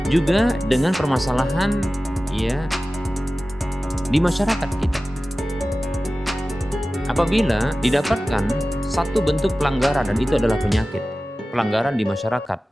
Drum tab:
HH |x--x--x--x--x--x--o-----x--x--x--x--x--x--x--x--|x--x--x--x--x--x--x-----x--x--x--x--x--x--x--x--|x--x--x-x-x-x--x--o-----x--x--x--x--x--x--x-x-x-|x--x--x--x--x--x--x-----x--x--x--x--x--x--x--x--|
CP |------------------------x-----------------------|------------------------x-----------------------|------------------------x-----------x-----------|------------------------x-----------------------|
SD |------------------------------------------------|------------------------------------------------|------------------------------------------------|------------------------------------------------|
BD |------------------------------------------------|------------------------------------------------|---------------------------------o--------------|------------------------------------------------|

HH |x--x--x--x--x--x--o-----x--x--x--x--x--x--x--x--|x--x--x--x--x--x--x-----x--x--x--x--x--x--x--x--|------------------------------------------------|
CP |------------------------x-----------------------|------------------------x-----------------------|------------------------------------------------|
SD |------------------------------------------------|------------------------------------------------|o-----------------------------------------------|
BD |------------------------------------------------|------------------------------------------------|o-----------------------------------------------|